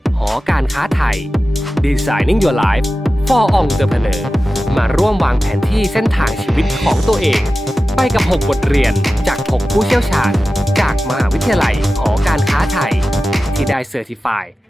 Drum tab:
CC |----------------|----------------|----------------|----------------|
HH |--o---o---o---o-|--o---o---o---o-|--o---o---o---o-|--o---o---o---o-|
CP |----------------|----------------|----------------|----------------|
BD |o---o---o---o---|o---o---o---o---|o---o---o---o---|o---o---o---o---|

CC |x---------------|----------------|----------------|----------------|
HH |xxoxxxooxxoxxxox|xxooxxoxxxoxxxox|xxoxxxooxxoxxxox|xxooxxoxxxoxxxox|
CP |----x-------x---|----x-------x---|----x-------x---|----x-------x---|
BD |o---o---o---o---|o---o---o---o---|o---o---o---o---|o---o---o---o---|